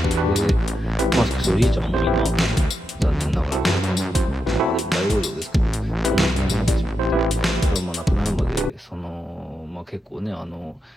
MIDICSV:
0, 0, Header, 1, 4, 480
1, 0, Start_track
1, 0, Tempo, 631579
1, 372, Time_signature, 4, 2, 24, 8
1, 6610, End_track
2, 0, Start_track
2, 0, Title_t, "Tine electric piano"
2, 0, Program_c, 0, 4
2, 32, Note_on_c, 0, 62, 99
2, 32, Note_on_c, 0, 66, 95
2, 32, Note_on_c, 0, 67, 94
2, 32, Note_on_c, 0, 71, 107
2, 117, Note_off_c, 0, 62, 0
2, 117, Note_off_c, 0, 66, 0
2, 117, Note_off_c, 0, 67, 0
2, 117, Note_off_c, 0, 71, 0
2, 131, Note_on_c, 0, 62, 105
2, 131, Note_on_c, 0, 66, 91
2, 131, Note_on_c, 0, 67, 95
2, 132, Note_on_c, 0, 71, 116
2, 262, Note_off_c, 0, 62, 0
2, 262, Note_off_c, 0, 66, 0
2, 262, Note_off_c, 0, 67, 0
2, 262, Note_off_c, 0, 71, 0
2, 751, Note_on_c, 0, 67, 83
2, 752, Note_on_c, 0, 60, 98
2, 752, Note_on_c, 0, 64, 86
2, 752, Note_on_c, 0, 71, 112
2, 920, Note_off_c, 0, 60, 0
2, 920, Note_off_c, 0, 64, 0
2, 920, Note_off_c, 0, 67, 0
2, 920, Note_off_c, 0, 71, 0
2, 1232, Note_on_c, 0, 67, 72
2, 1232, Note_on_c, 0, 74, 91
2, 1233, Note_on_c, 0, 60, 76
2, 1233, Note_on_c, 0, 64, 75
2, 1325, Note_off_c, 0, 60, 0
2, 1325, Note_off_c, 0, 64, 0
2, 1325, Note_off_c, 0, 67, 0
2, 1325, Note_off_c, 0, 74, 0
2, 1472, Note_on_c, 0, 60, 84
2, 1472, Note_on_c, 0, 72, 98
2, 1473, Note_on_c, 0, 64, 77
2, 1473, Note_on_c, 0, 67, 80
2, 1557, Note_off_c, 0, 60, 0
2, 1557, Note_off_c, 0, 67, 0
2, 1557, Note_off_c, 0, 72, 0
2, 1558, Note_off_c, 0, 64, 0
2, 1572, Note_on_c, 0, 60, 99
2, 1572, Note_on_c, 0, 64, 93
2, 1572, Note_on_c, 0, 67, 89
2, 1572, Note_on_c, 0, 71, 110
2, 1702, Note_off_c, 0, 67, 0
2, 1702, Note_off_c, 0, 71, 0
2, 1703, Note_off_c, 0, 60, 0
2, 1703, Note_off_c, 0, 64, 0
2, 2672, Note_on_c, 0, 66, 92
2, 2672, Note_on_c, 0, 69, 109
2, 2673, Note_on_c, 0, 60, 102
2, 2673, Note_on_c, 0, 64, 91
2, 2840, Note_off_c, 0, 60, 0
2, 2840, Note_off_c, 0, 64, 0
2, 2840, Note_off_c, 0, 66, 0
2, 2840, Note_off_c, 0, 69, 0
2, 3153, Note_on_c, 0, 60, 83
2, 3153, Note_on_c, 0, 64, 73
2, 3153, Note_on_c, 0, 66, 75
2, 3153, Note_on_c, 0, 72, 86
2, 3245, Note_off_c, 0, 60, 0
2, 3245, Note_off_c, 0, 64, 0
2, 3245, Note_off_c, 0, 66, 0
2, 3245, Note_off_c, 0, 72, 0
2, 3392, Note_on_c, 0, 60, 87
2, 3392, Note_on_c, 0, 64, 78
2, 3392, Note_on_c, 0, 66, 79
2, 3392, Note_on_c, 0, 71, 96
2, 3477, Note_off_c, 0, 60, 0
2, 3477, Note_off_c, 0, 64, 0
2, 3477, Note_off_c, 0, 66, 0
2, 3477, Note_off_c, 0, 71, 0
2, 3492, Note_on_c, 0, 60, 101
2, 3493, Note_on_c, 0, 64, 87
2, 3493, Note_on_c, 0, 66, 91
2, 3493, Note_on_c, 0, 69, 110
2, 3623, Note_off_c, 0, 60, 0
2, 3623, Note_off_c, 0, 64, 0
2, 3623, Note_off_c, 0, 66, 0
2, 3623, Note_off_c, 0, 69, 0
2, 4594, Note_on_c, 0, 60, 100
2, 4594, Note_on_c, 0, 64, 94
2, 4594, Note_on_c, 0, 67, 85
2, 4594, Note_on_c, 0, 71, 107
2, 4761, Note_off_c, 0, 60, 0
2, 4761, Note_off_c, 0, 64, 0
2, 4761, Note_off_c, 0, 67, 0
2, 4761, Note_off_c, 0, 71, 0
2, 5074, Note_on_c, 0, 60, 80
2, 5074, Note_on_c, 0, 74, 88
2, 5075, Note_on_c, 0, 64, 72
2, 5075, Note_on_c, 0, 67, 72
2, 5166, Note_off_c, 0, 60, 0
2, 5166, Note_off_c, 0, 64, 0
2, 5166, Note_off_c, 0, 67, 0
2, 5166, Note_off_c, 0, 74, 0
2, 5315, Note_on_c, 0, 60, 86
2, 5315, Note_on_c, 0, 64, 83
2, 5315, Note_on_c, 0, 67, 76
2, 5315, Note_on_c, 0, 72, 94
2, 5399, Note_off_c, 0, 60, 0
2, 5399, Note_off_c, 0, 64, 0
2, 5399, Note_off_c, 0, 67, 0
2, 5399, Note_off_c, 0, 72, 0
2, 5412, Note_on_c, 0, 64, 92
2, 5413, Note_on_c, 0, 60, 101
2, 5413, Note_on_c, 0, 67, 92
2, 5414, Note_on_c, 0, 71, 111
2, 5543, Note_off_c, 0, 60, 0
2, 5543, Note_off_c, 0, 64, 0
2, 5543, Note_off_c, 0, 67, 0
2, 5543, Note_off_c, 0, 71, 0
2, 6514, Note_on_c, 0, 62, 94
2, 6514, Note_on_c, 0, 66, 90
2, 6514, Note_on_c, 0, 67, 88
2, 6514, Note_on_c, 0, 71, 107
2, 6610, Note_off_c, 0, 62, 0
2, 6610, Note_off_c, 0, 66, 0
2, 6610, Note_off_c, 0, 67, 0
2, 6610, Note_off_c, 0, 71, 0
2, 6610, End_track
3, 0, Start_track
3, 0, Title_t, "Wobble bass"
3, 0, Program_c, 1, 39
3, 0, Note_on_c, 1, 40, 102
3, 251, Note_off_c, 1, 40, 0
3, 272, Note_on_c, 1, 40, 100
3, 356, Note_off_c, 1, 40, 0
3, 373, Note_on_c, 1, 33, 99
3, 837, Note_off_c, 1, 33, 0
3, 851, Note_on_c, 1, 36, 95
3, 1076, Note_off_c, 1, 36, 0
3, 1093, Note_on_c, 1, 33, 99
3, 1557, Note_off_c, 1, 33, 0
3, 1572, Note_on_c, 1, 33, 100
3, 1930, Note_off_c, 1, 33, 0
3, 1954, Note_on_c, 1, 38, 101
3, 2037, Note_off_c, 1, 38, 0
3, 2294, Note_on_c, 1, 38, 96
3, 2621, Note_off_c, 1, 38, 0
3, 2621, Note_on_c, 1, 37, 96
3, 2758, Note_off_c, 1, 37, 0
3, 2774, Note_on_c, 1, 42, 103
3, 3237, Note_off_c, 1, 42, 0
3, 3253, Note_on_c, 1, 36, 96
3, 3371, Note_off_c, 1, 36, 0
3, 3393, Note_on_c, 1, 33, 100
3, 3477, Note_off_c, 1, 33, 0
3, 4214, Note_on_c, 1, 33, 98
3, 4677, Note_off_c, 1, 33, 0
3, 4693, Note_on_c, 1, 36, 96
3, 4917, Note_off_c, 1, 36, 0
3, 4934, Note_on_c, 1, 33, 100
3, 5397, Note_off_c, 1, 33, 0
3, 5412, Note_on_c, 1, 33, 101
3, 5770, Note_off_c, 1, 33, 0
3, 5795, Note_on_c, 1, 38, 99
3, 5878, Note_off_c, 1, 38, 0
3, 6135, Note_on_c, 1, 28, 93
3, 6598, Note_off_c, 1, 28, 0
3, 6610, End_track
4, 0, Start_track
4, 0, Title_t, "Drums"
4, 34, Note_on_c, 9, 36, 66
4, 83, Note_on_c, 9, 42, 53
4, 110, Note_off_c, 9, 36, 0
4, 159, Note_off_c, 9, 42, 0
4, 273, Note_on_c, 9, 42, 65
4, 273, Note_on_c, 9, 54, 62
4, 349, Note_off_c, 9, 42, 0
4, 349, Note_off_c, 9, 54, 0
4, 373, Note_on_c, 9, 36, 125
4, 449, Note_off_c, 9, 36, 0
4, 515, Note_on_c, 9, 42, 50
4, 591, Note_off_c, 9, 42, 0
4, 754, Note_on_c, 9, 42, 67
4, 830, Note_off_c, 9, 42, 0
4, 853, Note_on_c, 9, 38, 116
4, 929, Note_off_c, 9, 38, 0
4, 994, Note_on_c, 9, 42, 33
4, 1070, Note_off_c, 9, 42, 0
4, 1093, Note_on_c, 9, 54, 63
4, 1169, Note_off_c, 9, 54, 0
4, 1233, Note_on_c, 9, 36, 111
4, 1234, Note_on_c, 9, 42, 64
4, 1309, Note_off_c, 9, 36, 0
4, 1310, Note_off_c, 9, 42, 0
4, 1714, Note_on_c, 9, 42, 63
4, 1790, Note_off_c, 9, 42, 0
4, 1813, Note_on_c, 9, 38, 120
4, 1889, Note_off_c, 9, 38, 0
4, 1954, Note_on_c, 9, 36, 109
4, 1955, Note_on_c, 9, 42, 51
4, 2030, Note_off_c, 9, 36, 0
4, 2031, Note_off_c, 9, 42, 0
4, 2055, Note_on_c, 9, 54, 71
4, 2131, Note_off_c, 9, 54, 0
4, 2196, Note_on_c, 9, 42, 63
4, 2272, Note_off_c, 9, 42, 0
4, 2294, Note_on_c, 9, 36, 123
4, 2370, Note_off_c, 9, 36, 0
4, 2437, Note_on_c, 9, 42, 50
4, 2513, Note_off_c, 9, 42, 0
4, 2534, Note_on_c, 9, 36, 61
4, 2610, Note_off_c, 9, 36, 0
4, 2676, Note_on_c, 9, 42, 62
4, 2752, Note_off_c, 9, 42, 0
4, 2775, Note_on_c, 9, 38, 116
4, 2851, Note_off_c, 9, 38, 0
4, 2916, Note_on_c, 9, 42, 35
4, 2992, Note_off_c, 9, 42, 0
4, 3016, Note_on_c, 9, 54, 64
4, 3092, Note_off_c, 9, 54, 0
4, 3155, Note_on_c, 9, 36, 102
4, 3156, Note_on_c, 9, 37, 37
4, 3156, Note_on_c, 9, 42, 65
4, 3231, Note_off_c, 9, 36, 0
4, 3232, Note_off_c, 9, 37, 0
4, 3232, Note_off_c, 9, 42, 0
4, 3397, Note_on_c, 9, 38, 36
4, 3473, Note_off_c, 9, 38, 0
4, 3497, Note_on_c, 9, 37, 51
4, 3573, Note_off_c, 9, 37, 0
4, 3638, Note_on_c, 9, 42, 66
4, 3714, Note_off_c, 9, 42, 0
4, 3737, Note_on_c, 9, 38, 115
4, 3813, Note_off_c, 9, 38, 0
4, 3875, Note_on_c, 9, 36, 60
4, 3878, Note_on_c, 9, 42, 48
4, 3951, Note_off_c, 9, 36, 0
4, 3954, Note_off_c, 9, 42, 0
4, 3978, Note_on_c, 9, 54, 70
4, 4054, Note_off_c, 9, 54, 0
4, 4117, Note_on_c, 9, 42, 61
4, 4193, Note_off_c, 9, 42, 0
4, 4214, Note_on_c, 9, 36, 118
4, 4290, Note_off_c, 9, 36, 0
4, 4358, Note_on_c, 9, 42, 52
4, 4434, Note_off_c, 9, 42, 0
4, 4597, Note_on_c, 9, 42, 67
4, 4673, Note_off_c, 9, 42, 0
4, 4696, Note_on_c, 9, 38, 116
4, 4772, Note_off_c, 9, 38, 0
4, 4836, Note_on_c, 9, 42, 36
4, 4912, Note_off_c, 9, 42, 0
4, 4936, Note_on_c, 9, 54, 65
4, 5012, Note_off_c, 9, 54, 0
4, 5075, Note_on_c, 9, 36, 103
4, 5076, Note_on_c, 9, 42, 67
4, 5151, Note_off_c, 9, 36, 0
4, 5152, Note_off_c, 9, 42, 0
4, 5555, Note_on_c, 9, 42, 67
4, 5631, Note_off_c, 9, 42, 0
4, 5655, Note_on_c, 9, 38, 111
4, 5731, Note_off_c, 9, 38, 0
4, 5795, Note_on_c, 9, 36, 105
4, 5796, Note_on_c, 9, 42, 52
4, 5871, Note_off_c, 9, 36, 0
4, 5872, Note_off_c, 9, 42, 0
4, 5894, Note_on_c, 9, 54, 70
4, 5970, Note_off_c, 9, 54, 0
4, 6035, Note_on_c, 9, 42, 65
4, 6111, Note_off_c, 9, 42, 0
4, 6134, Note_on_c, 9, 36, 115
4, 6210, Note_off_c, 9, 36, 0
4, 6275, Note_on_c, 9, 42, 54
4, 6351, Note_off_c, 9, 42, 0
4, 6374, Note_on_c, 9, 36, 61
4, 6450, Note_off_c, 9, 36, 0
4, 6515, Note_on_c, 9, 42, 70
4, 6591, Note_off_c, 9, 42, 0
4, 6610, End_track
0, 0, End_of_file